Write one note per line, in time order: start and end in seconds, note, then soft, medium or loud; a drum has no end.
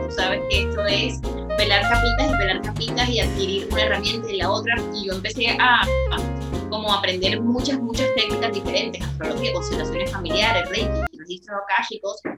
0.00 0.17 D#2 loud
0.08 0.23 A#4 medium
0.17 0.29 E2 medium
0.17 0.38 A#3 medium
0.17 0.38 C4 medium
0.17 0.38 D#4 medium
0.17 0.39 E4 medium
0.17 0.39 G4 medium
0.17 brush sweep medium
0.17 kick soft
0.17 snare medium
0.21 0.58 C5 loud
0.29 0.40 C2 medium
0.41 0.52 A#1 medium
0.52 0.87 D#2 loud
0.52 0.77 A#4 medium
0.52 kick soft
0.52 snare medium
0.52 hi-hat pedal medium
0.78 0.89 D#5 medium
0.88 1.22 C2 loud
0.88 1.09 A#3 medium
0.88 1.09 C4 medium
0.88 1.09 D#4 medium
0.88 1.09 E4 medium
0.88 1.09 G4 medium
0.88 kick soft
0.88 snare soft
1.23 1.58 A#1 medium
1.23 1.44 A#3 medium
1.23 1.44 C4 medium
1.23 1.45 C#4 medium
1.23 1.45 F4 medium
1.23 1.45 G#4 medium
1.23 brush sweep soft
1.23 kick soft
1.23 snare medium
1.49 1.65 D#5 medium
1.58 1.93 G#1 loud
1.58 kick soft
1.58 snare medium
1.58 hi-hat pedal medium
1.63 1.83 C#5 medium
1.70 snare soft
1.81 2.16 F5 loud
1.81 snare medium
1.93 2.28 G1 medium
1.93 kick soft
1.93 snare medium
1.93 hi-hat pedal medium
2.17 2.29 D#5 medium
2.28 2.50 F1 loud
2.28 brush sweep medium
2.28 kick soft
2.28 snare medium
2.33 2.46 F5 loud
2.52 2.64 G#3 medium
2.52 2.64 C4 medium
2.52 2.64 D#4 medium
2.52 2.64 F4 medium
2.52 2.64 G4 medium
2.52 muted upright bass stroke soft
2.63 2.85 G#1 loud
2.63 hi-hat pedal medium
2.63 mid tom medium
2.76 mid tom medium
2.87 2.99 A#3 medium
2.87 2.99 C4 medium
2.87 2.99 D#4 medium
2.87 3.00 E4 medium
2.87 3.00 G4 medium
2.87 muted upright bass stroke soft
2.87 mid tom loud
2.99 3.34 C2 loud
2.99 snare medium
3.22 3.69 G#3 medium
3.22 3.69 C4 medium
3.22 3.69 D#4 medium
3.22 3.69 F4 medium
3.22 3.69 G4 medium
3.22 kick medium
3.22 crash medium
3.34 3.69 F2 medium
3.34 brush sweep medium
3.34 kick soft
3.34 snare medium
3.57 snare medium
3.70 4.05 D#2 medium
3.70 4.24 G#3 medium
3.70 4.24 C4 medium
3.70 4.25 D#4 medium
3.70 4.25 F4 medium
3.70 4.25 G5 medium
3.70 kick soft
3.70 snare medium
3.70 hi-hat pedal medium
3.75 3.94 C5 loud
3.93 4.39 G#4 medium
3.93 snare soft
4.05 4.27 A#2 medium
4.05 kick soft
4.05 snare medium
4.05 hi-hat pedal medium
4.29 muted upright bass stroke soft
4.41 4.76 G#2 medium
4.41 4.62 G#3 medium
4.41 4.62 C4 medium
4.41 4.62 D#4 medium
4.41 4.62 F4 medium
4.41 4.62 G4 medium
4.41 brush sweep medium
4.41 kick soft
4.41 snare soft
4.76 4.98 F2 medium
4.76 4.97 G#3 medium
4.76 4.97 C4 medium
4.76 4.98 D#4 medium
4.76 4.98 F4 medium
4.76 4.98 G#4 medium
4.76 kick soft
4.76 snare medium
4.99 muted upright bass stroke soft
5.11 5.46 G#1 medium
5.11 kick soft
5.11 snare medium
5.11 hi-hat pedal medium
5.34 snare soft
5.46 5.81 A#1 medium
5.46 5.68 A#3 medium
5.46 5.68 C4 medium
5.46 5.68 C#4 medium
5.46 5.68 F4 medium
5.46 5.69 G#4 medium
5.46 brush sweep medium
5.46 kick soft
5.46 snare medium
5.82 6.17 C2 loud
5.82 kick soft
5.82 snare medium
5.82 hi-hat pedal medium
5.87 6.08 C5 loud
6.06 6.54 G#4 medium
6.17 6.52 C#2 medium
6.17 6.53 A#3 medium
6.17 6.51 C4 medium
6.17 6.53 C#4 medium
6.17 6.51 F4 medium
6.17 6.54 G#4 medium
6.17 kick soft
6.17 snare medium
6.17 hi-hat pedal medium
6.40 snare soft
6.52 6.87 F2 medium
6.52 6.73 G#3 medium
6.52 6.74 C4 medium
6.52 6.74 D#4 medium
6.52 6.74 F4 medium
6.52 6.74 G4 medium
6.52 brush sweep medium
6.52 kick soft
6.52 snare medium
6.88 7.22 G2 medium
6.88 kick soft
6.88 snare medium
6.88 hi-hat pedal medium
7.10 snare soft
7.23 7.58 G#2 medium
7.23 7.59 G#3 medium
7.23 7.57 C4 medium
7.23 7.60 D#4 medium
7.23 7.58 F4 medium
7.23 7.60 A#4 medium
7.23 kick soft
7.23 snare soft
7.58 7.93 A#2 medium
7.58 7.80 A#3 medium
7.58 7.80 C4 medium
7.58 7.80 C#4 medium
7.58 7.80 F4 medium
7.58 7.80 G#4 medium
7.58 brush sweep medium
7.58 kick soft
7.58 snare medium
7.93 8.15 A2 medium
7.93 kick soft
7.93 snare medium
7.93 hi-hat pedal medium
7.99 8.18 C5 loud
8.16 8.63 G#4 medium
8.16 muted upright bass stroke soft
8.16 snare soft
8.29 8.64 G#2 medium
8.29 8.64 A#3 medium
8.29 8.64 C4 medium
8.29 8.64 C#4 medium
8.29 8.65 F4 medium
8.29 8.65 G#4 medium
8.29 kick soft
8.29 snare medium
8.29 hi-hat pedal medium
8.52 snare soft
8.65 8.99 F2 medium
8.65 8.86 A#3 medium
8.65 8.86 C4 medium
8.65 8.86 C#4 medium
8.65 8.86 F4 medium
8.65 8.86 G#4 medium
8.65 brush sweep medium
8.65 kick soft
8.65 snare medium
9.00 9.22 C#2 loud
9.00 kick soft
9.00 snare medium
9.00 hi-hat pedal medium
9.23 9.35 A#3 medium
9.23 9.35 C4 medium
9.23 9.35 C#4 medium
9.23 9.35 F4 medium
9.23 9.35 G#4 medium
9.23 9.40 A#4 medium
9.23 muted upright bass stroke soft
9.23 snare soft
9.35 9.70 C2 medium
9.35 9.59 C5 loud
9.35 kick soft
9.35 snare soft
9.59 9.76 G#4 medium
9.71 10.05 F1 medium
9.71 9.92 G#3 medium
9.71 9.92 C4 medium
9.71 9.92 D#4 medium
9.71 9.93 F4 medium
9.71 9.93 G4 medium
9.71 9.94 A#4 medium
9.71 brush sweep medium
9.71 kick soft
9.71 snare medium
9.95 10.06 C5 medium
10.06 10.41 G1 loud
10.06 kick soft
10.06 snare medium
10.06 hi-hat pedal medium
10.29 10.41 G#3 medium
10.29 10.42 C4 medium
10.29 10.42 D#4 medium
10.29 10.42 F4 medium
10.29 10.42 G4 medium
10.29 10.46 D#5 medium
10.29 snare soft
10.41 10.63 G#1 medium
10.41 10.65 F5 loud
10.41 kick soft
10.41 snare medium
10.41 hi-hat pedal medium
10.64 10.82 C#5 medium
10.64 muted upright bass stroke soft
10.64 snare soft
10.76 11.07 C2 medium
10.76 11.07 G#3 medium
10.76 11.07 C4 medium
10.76 11.07 D#4 medium
10.76 11.07 F4 medium
10.76 11.07 G4 medium
10.76 brush sweep medium
10.76 kick soft
10.76 snare soft
10.81 11.04 D#5 medium
11.02 11.07 F5 loud